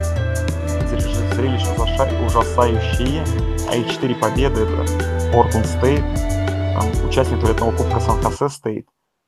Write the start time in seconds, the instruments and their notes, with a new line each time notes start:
Already playing: analog synth bass E2, string section E3 D4 E5, ney D5
0.03 shaker
0.12 string section E4, nylon-string guitar E5, darbuka ka, darbuka dum
0.17 string section B4, ney C5
0.36 shaker
0.48 ney C#5, darbuka ka, low conga, shaker
0.64 nylon-string guitar D4, ney D5
0.68 shaker
0.80 nylon-string guitar D4, kick, darbuka ka, low conga
0.99 kick, shaker
1.12 analog synth bass F#2, shaker
1.31 nylon-string guitar D4, cross-stick, shaker
1.45 ney G5, darbuka ka, darbuka tek
1.63 analog synth bass E2, nylon-string guitar B4, ney F#5, shaker
1.77 analog synth bass E2, nylon-string guitar E4, ney E5, kick, shaker
1.97 shaker
2.10 nylon-string guitar E4, ney D5, darbuka ka, darbuka tek
2.19 string section C4
2.29 nylon-string guitar E4, kick, shaker
2.41 nylon-string guitar A4, cross-stick, shaker
2.61 shaker
2.74 string section A4, ney C5, nylon-string guitar G5, darbuka ka, darbuka dum
2.93 kick, shaker
3.06 ney A4, low conga, shaker
3.25 nylon-string guitar E4, darbuka ka, darbuka dum, shaker
3.39 nylon-string guitar E4, kick, darbuka tek
3.58 shaker
3.72 shaker
3.89 nylon-string guitar E4, cross-stick, darbuka tek, shaker
4.22 nylon-string guitar C5, darbuka tek, shaker
4.35 analog synth bass E2, nylon-string guitar D4, ney A4, kick, shaker
4.55 shaker
4.67 string section B3, nylon-string guitar D4, darbuka ka, darbuka tek
4.86 nylon-string guitar D4, ney B4, shaker
5.00 nylon-string guitar G4, cross-stick, shaker
5.20 shaker
5.25 string section F#5
5.32 nylon-string guitar D5, darbuka ka, darbuka dum
5.51 ney C5, string section D5, shaker
5.63 ney D5, darbuka ka, low conga, shaker
5.84 nylon-string guitar D4, shaker
5.96 nylon-string guitar D4, kick, darbuka ka, low conga
6.14 ney E5, kick, shaker
6.29 analog synth bass F#2, shaker
6.48 nylon-string guitar D4, cross-stick, shaker
6.61 darbuka ka, darbuka tek
6.79 analog synth bass E2, nylon-string guitar A4, ney F#5, shaker
6.92 analog synth bass E2, nylon-string guitar E4, ney F#4, kick, shaker
7.13 shaker
7.25 nylon-string guitar E4, string section B4, darbuka ka, darbuka tek
7.30 string section C4
7.43 nylon-string guitar E4, ney G4, string section E5, kick, shaker
7.56 ney A4, nylon-string guitar B4, cross-stick, shaker
7.75 string section E4, shaker
7.89 ney G4, nylon-string guitar G5, darbuka ka, darbuka dum
8.09 kick, shaker
8.22 low conga, shaker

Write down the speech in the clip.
зрелище ужасающее. А их четыре победы– это Портленд Стейт, участник туалетного кубка Сан-Хосе Стейт,